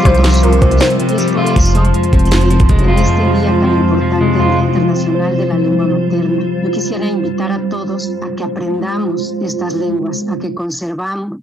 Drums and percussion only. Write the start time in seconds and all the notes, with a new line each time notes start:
0.05 kick, closed hi-hat
0.15 closed hi-hat
0.24 snare, clap, closed hi-hat
0.34 closed hi-hat
0.43 closed hi-hat
0.53 closed hi-hat
0.62 kick, closed hi-hat, open hi-hat
0.71 closed hi-hat
0.80 snare, clap, closed hi-hat
0.90 closed hi-hat
1.00 closed hi-hat
1.09 closed hi-hat
1.18 closed hi-hat
1.28 closed hi-hat
1.47 closed hi-hat
1.56 kick, closed hi-hat
1.65 closed hi-hat
1.75 closed hi-hat
1.85 closed hi-hat
1.94 closed hi-hat
2.03 closed hi-hat
2.13 kick, closed hi-hat
2.19 closed hi-hat
2.25 closed hi-hat
2.31 snare, clap, closed hi-hat
2.41 closed hi-hat
2.51 closed hi-hat
2.60 kick, closed hi-hat
2.69 kick, closed hi-hat
2.79 closed hi-hat
2.97 closed hi-hat